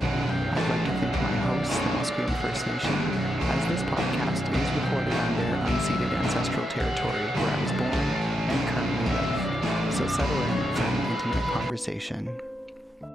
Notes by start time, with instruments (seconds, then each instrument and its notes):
0.00 picked electric bass B0, distorted electric guitar B1 F#2 B2, lead electric guitar F#5, kick, crash
0.16 snare
0.28 picked electric bass B0, distorted electric guitar B1 F#2, lead electric guitar G5, crash
0.56 picked electric bass A1, distorted electric guitar A2 E3 A3, lead electric guitar A5, snare, crash
0.84 picked electric bass B0, distorted electric guitar B1 F#2, lead electric guitar F#5, crash
1.13 picked electric bass G1, distorted electric guitar G2 D3 G3, kick, crash
1.41 picked electric bass B0, distorted electric guitar B1 F#2, lead electric guitar D5, crash
1.70 picked electric bass B0, distorted electric guitar B1 F#2 B2, lead electric guitar C#5, snare, crash
2.00 lead electric guitar D5, crash
2.28 lead electric guitar F#5, kick, crash
2.43 snare
2.54 muted distorted electric guitar stroke, muted picked electric bass stroke, crash
2.83 picked electric bass G1, distorted electric guitar G2 D3 G3, snare, crash
3.11 picked electric bass B0, distorted electric guitar B1 F#2, crash
3.41 picked electric bass A1, distorted electric guitar A2 E3 A3, kick, crash
3.69 picked electric bass B0, distorted electric guitar B1 F#2, crash
3.97 picked electric bass B0, distorted electric guitar B1 F#2 B2, snare, crash
4.26 picked electric bass B0, distorted electric guitar B1 F#2, crash
4.54 picked electric bass B0, distorted electric guitar B1 F#2 B2, lead electric guitar F#5, kick, crash
4.69 snare
4.82 picked electric bass B0, distorted electric guitar B1 F#2, lead electric guitar G5, crash
5.10 picked electric bass A1, distorted electric guitar A2 E3 A3, snare, crash
5.38 picked electric bass B0, distorted electric guitar B1 F#2, lead electric guitar A5, crash
5.53 lead electric guitar F#5
5.66 picked electric bass G1, distorted electric guitar G2 D3 G3, lead electric guitar E5, kick, crash
5.95 picked electric bass B0, distorted electric guitar B1 F#2, crash
6.22 picked electric bass B0, distorted electric guitar B1 F#2 B2, snare, crash
6.52 crash
6.79 lead electric guitar F#5, kick, crash
6.96 snare
7.07 muted distorted electric guitar stroke, muted picked electric bass stroke, crash
7.35 picked electric bass G1, distorted electric guitar G2 D3 G3, lead electric guitar B5, snare, crash
7.64 picked electric bass B0, distorted electric guitar B1 F#2, lead electric guitar A5, crash
7.92 picked electric bass A1, distorted electric guitar A2 E3 A3, kick, crash
8.21 crash
8.48 picked electric bass B0, distorted electric guitar B1 F#2 B2, snare, crash
8.78 crash
9.05 picked electric bass B0, distorted electric guitar B1 F#2 B2, lead electric guitar E5, kick, crash
9.21 snare
9.34 picked electric bass B0, distorted electric guitar B1 F#2, lead electric guitar D5, crash
9.62 picked electric bass A1, distorted electric guitar A2 E3 A3, snare, crash
9.90 picked electric bass B0, distorted electric guitar B1 F#2, crash
10.18 picked electric bass G1, distorted electric guitar G2 D3 G3, lead electric guitar B4, kick, crash
10.47 picked electric bass B0, distorted electric guitar B1 F#2, lead electric guitar C#5, crash
10.76 picked electric bass B0, distorted electric guitar B1 F#2 B2, lead electric guitar B4, snare, crash
11.04 crash
11.33 kick, crash
11.60 muted picked electric bass stroke, muted distorted electric guitar stroke, crash